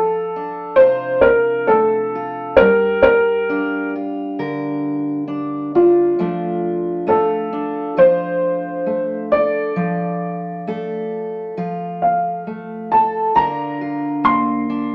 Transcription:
0.00 2.55 F3 medium
0.00 0.80 F4 medium
0.00 0.80 A4 medium
0.36 3.49 D4 soft
0.76 2.54 C3 medium
0.76 1.24 C5 medium
0.80 2.15 F4 medium
1.21 1.69 A#4 medium
1.67 2.54 A3 medium
1.67 2.61 A4 medium
2.15 2.63 F4 soft
2.57 6.19 G3 medium
2.57 3.01 A#4 loud
3.03 3.89 A#4 medium
3.49 5.27 D4 medium
3.49 3.95 F4 medium
3.95 7.07 F4 soft
4.39 6.18 D3 medium
4.39 6.13 A#4 medium
5.28 5.75 D4 medium
5.75 6.20 D4 medium
5.75 7.13 F4 medium
6.19 7.96 F3 medium
6.19 7.06 A3 medium
6.19 7.52 D4 medium
7.07 8.85 A3 medium
7.07 7.97 F4 medium
7.07 7.94 A4 medium
7.53 11.03 D4 medium
7.97 9.76 F3 medium
7.97 11.47 F4 medium
7.97 9.37 C5 medium
8.86 9.71 A3 medium
9.32 10.67 A4 medium
9.32 12.41 D5 medium
9.76 11.56 F3 medium
10.67 12.46 A3 medium
10.67 12.91 A4 medium
11.57 13.30 F3 medium
11.57 13.30 F4 medium
12.02 12.94 F5 medium
12.47 13.30 A3 medium
12.92 13.36 A4 medium
12.92 13.37 A5 medium
13.35 14.95 D3 medium
13.35 14.69 D4 medium
13.35 13.81 F4 medium
13.35 14.95 A#4 medium
13.35 14.27 A#5 medium
13.81 14.95 F4 medium
14.24 14.95 A#3 medium
14.24 14.95 C6 medium
14.70 14.95 D4 medium

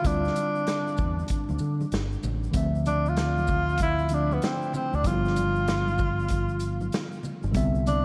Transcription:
0.01 0.28 D2 loud
0.01 2.49 D3 medium
0.01 2.50 G3 medium
0.01 2.50 F4 medium
0.01 kick loud
0.01 closed hi-hat medium
0.01 shaker medium
0.05 2.51 C4 medium
0.05 1.30 D4 medium
0.05 2.52 D4 medium
0.25 snare soft
0.25 shaker soft
0.36 closed hi-hat medium
0.36 high conga soft
0.36 shaker medium
0.36 shaker soft
0.55 shaker soft
0.67 snare medium
0.67 closed hi-hat medium
0.67 shaker soft
0.87 shaker soft
0.97 1.22 E2 medium
0.97 kick medium
0.97 low conga soft
0.97 shaker soft
1.19 shaker soft
1.28 kick medium
1.28 closed hi-hat medium
1.28 shaker medium
1.49 1.58 D2 medium
1.49 high conga medium
1.49 shaker soft
1.59 1.84 D3 medium
1.59 shaker medium
1.61 shaker medium
1.81 high conga medium
1.81 shaker soft
1.92 2.15 G1 medium
1.92 snare loud
1.92 closed hi-hat medium
1.92 shaker medium
2.12 shaker soft
2.23 2.47 A1 medium
2.23 low conga medium
2.23 shaker medium
2.23 shaker soft
2.43 shaker soft
2.51 4.38 D2 loud
2.51 4.06 D3 medium
2.51 4.07 F3 medium
2.51 4.08 A3 medium
2.51 4.08 C4 medium
2.51 kick loud
2.51 closed hi-hat medium
2.51 shaker medium
2.57 4.09 E5 medium
2.75 shaker soft
2.86 3.10 D4 medium
2.86 closed hi-hat medium
2.86 high conga soft
2.86 low conga medium
2.86 shaker medium
2.86 shaker soft
3.06 3.80 F4 loud
3.06 shaker soft
3.17 snare medium
3.17 closed hi-hat medium
3.17 shaker soft
3.38 high conga medium
3.38 shaker soft
3.47 kick medium
3.47 low conga soft
3.47 shaker medium
3.47 shaker soft
3.69 shaker soft
3.78 kick medium
3.78 closed hi-hat medium
3.78 high conga soft
3.78 shaker medium
3.82 4.15 E4 loud
3.99 shaker soft
4.09 5.01 D3 soft
4.09 5.02 F3 soft
4.09 closed hi-hat medium
4.09 shaker medium
4.11 5.04 A3 soft
4.11 5.05 C4 soft
4.11 5.05 D4 soft
4.11 4.35 D4 medium
4.11 shaker soft
4.31 4.45 B3 medium
4.31 high conga medium
4.31 shaker soft
4.42 4.74 C4 medium
4.42 snare loud
4.42 closed hi-hat medium
4.42 shaker medium
4.62 shaker soft
4.74 4.97 C4 medium
4.74 low conga medium
4.74 shaker soft
4.74 shaker medium
4.93 5.02 D2 medium
4.93 5.08 D4 medium
4.93 shaker soft
5.02 6.88 G1 medium
5.02 7.49 D3 medium
5.02 7.50 F3 medium
5.02 7.51 G3 medium
5.02 kick loud
5.02 closed hi-hat medium
5.02 shaker medium
5.06 7.51 B3 medium
5.06 5.14 E4 medium
5.06 6.93 F4 medium
5.14 7.55 F4 medium
5.25 snare soft
5.25 shaker soft
5.36 closed hi-hat medium
5.36 high conga soft
5.36 low conga medium
5.36 shaker medium
5.36 shaker soft
5.55 shaker soft
5.68 snare loud
5.68 closed hi-hat medium
5.68 shaker soft
5.88 high conga medium
5.88 shaker soft
5.98 kick medium
5.98 low conga soft
5.98 shaker medium
5.98 shaker soft
6.19 shaker soft
6.29 kick medium
6.29 closed hi-hat medium
6.29 high conga soft
6.29 shaker medium
6.49 shaker soft
6.60 closed hi-hat medium
6.60 shaker medium
6.60 shaker soft
6.81 high conga medium
6.81 shaker soft
6.92 snare loud
6.92 closed hi-hat medium
6.92 shaker medium
7.12 shaker soft
7.23 low conga medium
7.23 shaker soft
7.43 7.55 G1 medium
7.43 shaker soft
7.52 8.04 C2 loud
7.52 8.04 D3 medium
7.52 8.04 G3 medium
7.52 8.04 B3 medium
7.52 8.04 C4 medium
7.52 kick loud
7.52 closed hi-hat medium
7.52 shaker medium
7.57 8.04 E5 medium
7.75 shaker soft
7.87 8.04 D4 medium
7.87 closed hi-hat medium
7.87 high conga soft
7.87 low conga medium
7.87 shaker medium
7.87 shaker soft

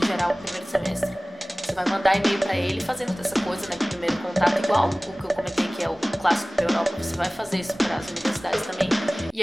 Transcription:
0.02 snare loud
0.19 kick loud
0.19 closed hi-hat medium
0.30 0.52 F#1 medium
0.30 high bongo medium
0.47 closed hi-hat medium
0.49 closed hi-hat medium
0.52 closed hi-hat soft
0.54 closed hi-hat soft
0.56 closed hi-hat soft
0.75 0.83 A1 medium
0.75 kick soft
0.75 high bongo medium
0.82 1.13 B1 loud
0.82 kick medium
0.82 closed hi-hat medium
0.82 high bongo soft
0.82 low conga medium
0.91 kick medium
1.03 high bongo medium
1.41 closed hi-hat medium
1.50 closed hi-hat medium
1.58 closed hi-hat medium
1.64 closed hi-hat medium
1.69 1.81 F#1 loud
1.69 kick loud
1.69 closed hi-hat medium
1.69 high bongo soft
1.86 snare medium
2.05 high bongo medium
2.14 2.21 C#2 medium
2.14 closed hi-hat medium
2.14 low conga medium
2.24 snare loud
2.42 closed hi-hat medium
2.42 high bongo medium
2.52 2.81 F#2 medium
2.69 kick loud
2.69 closed hi-hat medium
2.80 3.02 F#1 loud
2.80 closed hi-hat medium
3.08 3.59 F#1 medium
3.08 closed hi-hat soft
3.08 low conga medium
3.25 closed hi-hat medium
3.25 high bongo soft
3.36 snare loud
3.36 closed hi-hat medium
3.63 3.76 F#1 medium
3.63 closed hi-hat medium
3.72 closed hi-hat medium
3.81 snare medium
3.81 closed hi-hat medium
3.91 kick loud
3.91 closed hi-hat medium
4.08 4.16 A1 loud
4.08 snare medium
4.36 4.44 C#2 medium
4.36 closed hi-hat medium
4.36 high bongo soft
4.36 low conga medium
4.43 snare loud
4.43 high bongo soft
4.47 high bongo medium
4.52 high bongo medium
4.56 high bongo medium
4.64 closed hi-hat medium
4.64 high bongo medium
4.69 high bongo soft
4.74 4.96 F#2 medium
4.74 closed hi-hat soft
4.74 high bongo soft
4.83 high bongo soft
4.92 kick loud
4.92 closed hi-hat medium
5.02 5.24 F#1 medium
5.02 closed hi-hat medium
5.19 kick loud
5.30 5.42 F#1 loud
5.30 closed hi-hat soft
5.30 high bongo medium
5.39 high bongo soft
5.47 kick loud
5.47 closed hi-hat medium
5.47 closed hi-hat soft
5.49 closed hi-hat soft
5.52 closed hi-hat soft
5.54 closed hi-hat soft
5.56 snare loud
5.56 closed hi-hat soft
5.58 closed hi-hat medium
5.80 closed hi-hat medium
5.86 kick medium
6.03 snare medium
6.03 closed hi-hat medium
6.13 6.26 E1 loud
6.13 kick loud
6.13 closed hi-hat medium
6.13 high bongo soft
6.31 snare medium
6.58 6.66 B1 medium
6.58 closed hi-hat medium
6.58 high bongo medium
6.69 snare loud
6.86 closed hi-hat medium
6.86 high bongo medium
6.97 7.26 E2 medium
7.14 kick loud
7.14 closed hi-hat medium
7.24 7.46 E1 loud
7.24 closed hi-hat medium
7.52 8.03 E1 medium
7.52 closed hi-hat soft
7.52 low conga medium
7.69 closed hi-hat medium
7.69 high bongo soft
7.80 snare loud
7.80 closed hi-hat medium
7.97 kick loud
8.08 8.20 E1 medium
8.08 closed hi-hat medium
8.16 closed hi-hat medium
8.21 closed hi-hat medium
8.25 snare medium
8.25 closed hi-hat medium
8.28 closed hi-hat soft
8.35 kick loud
8.35 closed hi-hat medium
8.53 8.60 G#1 loud
8.53 snare medium
8.63 closed hi-hat soft
8.73 closed hi-hat soft
8.80 8.88 B1 medium
8.80 closed hi-hat medium
8.80 closed hi-hat soft
8.80 high bongo medium
8.80 low conga medium
8.82 low conga medium
8.86 low conga soft
8.88 low conga soft
8.89 snare loud
8.89 low conga soft
9.08 closed hi-hat medium
9.08 high bongo medium
9.19 9.30 E2 medium
9.19 closed hi-hat soft

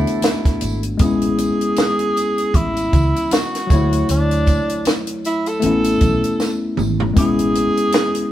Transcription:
0.00 0.96 A3 medium
0.00 0.97 B3 medium
0.00 0.98 D4 medium
0.00 0.80 E4 medium
0.00 0.99 F#4 medium
0.00 0.80 A4 medium
0.07 closed hi-hat soft
0.07 tambourine soft
0.22 snare loud
0.22 closed hi-hat loud
0.22 tambourine medium
0.22 high conga medium
0.45 kick loud
0.45 snare soft
0.45 closed hi-hat medium
0.61 0.93 G#1 medium
0.61 closed hi-hat medium
0.61 tambourine medium
0.61 high conga medium
0.83 closed hi-hat medium
0.97 1.50 A1 loud
0.97 3.65 G#3 medium
0.97 3.66 B3 medium
0.97 2.58 G#4 loud
0.97 kick loud
0.97 closed hi-hat loud
0.97 tambourine soft
0.97 muted conga medium
1.02 3.67 C#4 medium
1.02 3.68 E4 medium
1.22 closed hi-hat medium
1.38 closed hi-hat medium
1.38 tambourine soft
1.38 muted conga medium
1.61 closed hi-hat medium
1.76 snare loud
1.76 closed hi-hat medium
1.76 tambourine medium
1.76 high conga medium
1.99 closed hi-hat medium
2.16 closed hi-hat medium
2.16 tambourine soft
2.38 closed hi-hat soft
2.54 2.86 A1 loud
2.54 3.35 E4 loud
2.54 kick medium
2.54 closed hi-hat medium
2.54 muted conga soft
2.54 low conga medium
2.76 closed hi-hat medium
2.76 tambourine soft
2.93 3.11 C#2 medium
2.93 kick medium
2.93 closed hi-hat medium
2.93 tambourine soft
2.93 muted conga soft
2.93 low conga medium
3.16 closed hi-hat soft
3.16 tambourine soft
3.31 4.09 F#4 loud
3.31 snare loud
3.31 closed hi-hat medium
3.31 tambourine medium
3.31 high conga medium
3.55 snare soft
3.55 closed hi-hat medium
3.67 4.02 D2 loud
3.67 5.57 F#3 medium
3.67 5.58 A3 medium
3.67 kick loud
3.67 closed hi-hat medium
3.67 tambourine medium
3.67 high conga medium
3.71 5.61 E4 medium
3.71 5.59 C#5 medium
3.93 closed hi-hat medium
4.09 4.59 D2 loud
4.09 4.96 D4 loud
4.09 closed hi-hat loud
4.09 tambourine soft
4.09 muted conga medium
4.31 closed hi-hat soft
4.31 tambourine soft
4.47 kick medium
4.47 closed hi-hat medium
4.47 tambourine soft
4.47 muted conga medium
4.69 closed hi-hat soft
4.69 tambourine soft
4.85 snare loud
4.85 closed hi-hat medium
4.85 tambourine medium
4.85 high conga medium
5.07 closed hi-hat medium
5.24 5.50 E4 medium
5.24 closed hi-hat medium
5.24 tambourine soft
5.46 6.63 A4 loud
5.46 closed hi-hat soft
5.46 tambourine soft
5.60 5.95 A1 medium
5.60 7.12 A3 medium
5.60 7.13 B3 medium
5.60 closed hi-hat medium
5.60 low conga medium
5.64 7.14 C#4 medium
5.64 7.15 E4 medium
5.84 closed hi-hat medium
5.84 tambourine soft
6.01 6.20 B1 medium
6.01 kick medium
6.01 closed hi-hat medium
6.01 tambourine soft
6.01 muted conga soft
6.01 low conga medium
6.24 closed hi-hat soft
6.24 tambourine soft
6.40 snare medium
6.40 tambourine medium
6.40 high conga medium
6.77 7.10 G#1 medium
6.77 mid tom medium
6.77 tambourine medium
6.77 high conga medium
7.00 floor tom medium
7.13 7.66 A1 loud
7.13 8.31 G#3 medium
7.13 8.31 B3 medium
7.13 kick loud
7.13 closed hi-hat loud
7.13 muted conga medium
7.18 8.31 C#4 medium
7.18 8.31 E4 medium
7.18 8.31 G#4 loud
7.39 closed hi-hat medium
7.55 closed hi-hat medium
7.55 muted conga medium
7.77 closed hi-hat medium
7.92 snare loud
7.92 closed hi-hat medium
7.92 high conga medium
8.15 closed hi-hat medium

